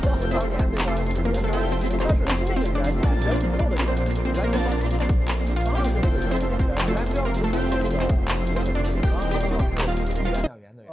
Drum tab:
RD |x---------------x---------------|x---------------x---------------|x---------------x---------------|x---------------x---------------|
HH |x---x-xxx---x---x---x-xxx---o---|x---x-xxx---x---x---x-xxx---o---|x---x-xxx---x---x---x-xxx---o---|x---x-xxx---x---x---x-xxx---o---|
CP |----------------x---------------|----------x-----x---------------|----------------x---------------|----------x-----x---------------|
BD |o-----------o-------------------|------------o-------------------|o-----------o-------------------|------------o-------------------|

RD |x---------------x---------------|x---------------x---------------|x---------------x---------------|
HH |x---x-xxx---x---x---x-xxx---o---|x---x-xxx---x---x---x-xxx---o---|x---x-xxx---x---x---x-xxx---o---|
CP |----------------x---------------|----------x-----x---------------|----------------x---------------|
BD |o-----------o-------------------|------------o-------------------|o-----------o-------------------|